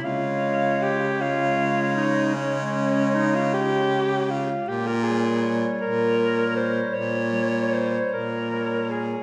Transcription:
<<
  \new Staff \with { instrumentName = "Clarinet" } { \time 12/8 \key des \lydian \tempo 4. = 52 des''4. des''4. des''2. | r8 des''4. des''4. des''4. des''4 | }
  \new Staff \with { instrumentName = "Alto saxophone" } { \time 12/8 \key des \lydian f'4 g'8 f'4 ees'8 des'4 ees'16 f'16 g'4 f'8 | g'16 bes'16 aes'8. r16 bes'4 c''8 des''4 c''8 bes'4 aes'8 | }
  \new Staff \with { instrumentName = "Clarinet" } { \clef bass \time 12/8 \key des \lydian aes4. aes4. aes2. | r8 g4. g4. g4. g4 | }
  \new Staff \with { instrumentName = "Baritone saxophone" } { \clef bass \time 12/8 \key des \lydian des1. | bes,4. bes,4. bes,4. bes,4. | }
>>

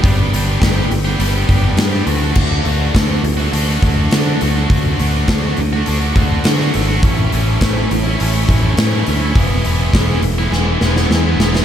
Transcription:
<<
  \new Staff \with { instrumentName = "Distorted electric guitar" } { \time 4/4 \key d \lydian \tempo 4 = 103 <g b d' g'>8 <g b d' g'>8 <g b d' g'>16 <b d' g'>8 <b d' g'>16 <g b d' g'>16 <b d' g'>16 <g b d' g'>8. <b d' g'>16 <d a d' fis'>16 <a d' fis'>16 | <d a d' fis'>8 <d a d' fis'>8 <d a d' fis'>16 <a d' fis'>8 <a d' fis'>16 <d a d' fis'>16 <a d' fis'>16 <d a d' fis'>8. <a d' fis'>16 <d a d' fis'>16 <a d' fis'>16 | <d a d' fis'>8 <d a d' fis'>8 <d a d' fis'>16 <a d' fis'>8 <a d' fis'>16 <d a d' fis'>16 <a d' fis'>16 <d a d' fis'>8. <a d' fis'>16 <d a d' fis'>16 <a d' fis'>16 | <a, e a cis' e'>8 <e a cis' e'>8 <a, e a cis' e'>16 <a cis' e'>8 <a cis' e'>16 <a, e a cis' e'>16 <a cis' e'>16 <e a cis' e'>8. <a cis' e'>16 <e a cis' e'>16 <a cis' e'>16 |
<e gis b e'>8 <e gis b e'>8 <e gis b e'>16 <gis b e'>8 <gis b e'>16 <e gis b e'>16 <gis b e'>16 <e gis b e'>8. <gis b e'>16 <e gis b e'>16 <gis b e'>16 | }
  \new Staff \with { instrumentName = "Picked electric bass" } { \clef bass \time 4/4 \key d \lydian g,,8 g,,8 g,,8 g,,8 g,,8 g,,8 g,8 d,8 | d,8 d,8 d,8 d,8 d,8 d,8 d8 d,8 | d,8 d,8 d,8 d,8 d,8 d,8 d8 gis,,8 | a,,8 a,,8 a,,8 a,,8 a,,8 a,,8 a,8 d,8 |
e,,8 e,,8 e,,8 e,,8 e,,8 e,,8 e,8 e,,8 | }
  \new DrumStaff \with { instrumentName = "Drums" } \drummode { \time 4/4 <hho bd>8 hho8 <hho bd sn>8 hho8 hho8 <hho bd>8 <hho sn>16 sn16 hho8 | <cymc bd>8 hho8 <hho bd sn>8 hho8 hho8 <hho bd>8 <hho sn>8 hho8 | <hho bd>8 hho8 <hho bd sn>8 hho8 hho8 <hho bd>8 <hho sn>16 sn16 hho8 | <hho bd>8 hho8 <hho bd sn>8 hho8 hho8 <hho bd>8 <hho sn>8 hho8 |
<hho bd>8 hho8 <hho bd sn>8 hho8 sn8 sn16 sn16 sn8 sn16 sn16 | }
>>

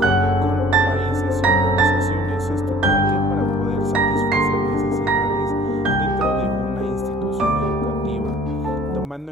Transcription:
\new Staff \with { instrumentName = "Grand piano" } { \time 4/4 \key d \phrygian \tempo 4 = 80 << { <fis'' fis'''>4 <a'' a'''>4 <bes'' bes'''>8 <a'' a'''>4. | <g'' g'''>4. <bes'' bes'''>8 <c''' c''''>4 <bes'' bes'''>4 | <g'' g'''>8 <ees'' ees'''>4. <d'' d'''>4. <a' a''>8 | } \\ { <fis,, fis,>16 a'16 d'16 c'8 a'16 d'16 c'16 fis,16 a'16 d'16 c'8 a'16 d'16 c'16 | <g,, g,>16 g'16 d'16 bes8 g'16 d'16 bes16 d16 g'16 d'16 bes8 g'16 d'16 bes16 | c,16 g'16 c'16 g8 g'16 c'16 g16 d,16 g'16 bes16 g16 d,16 d'16 c'16 fis16 | } >> }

